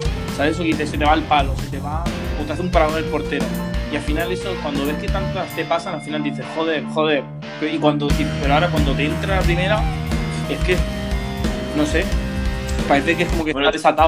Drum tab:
CC |----------------|----------------|----------------|x---------------|
HH |o-o-o-o-o-o-o-o-|o-o-o-o-o-o-o-o-|----------------|--o-o-o-o-o-o-o-|
SD |----o-------o---|---oo-------o---|----------------|----o-------o---|
BD |o-----o-o-------|o-----o-o-----o-|----------------|o-o-----o-o----o|

CC |----------------|
HH |o-o-o-o-o-o-o-o-|
SD |----o-------o---|
BD |o-o-----o-o----o|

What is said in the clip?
¿sabes eso que dices? Se te va el palo, se te va, o te hace un paragón el portero. Y al final eso, cuando ves que tantas te pasan, al final dices, joder, joder. Y cuando, pero ahora cuando te entra la primera, es que, no sé, parece que es como que Bueno, está desatado.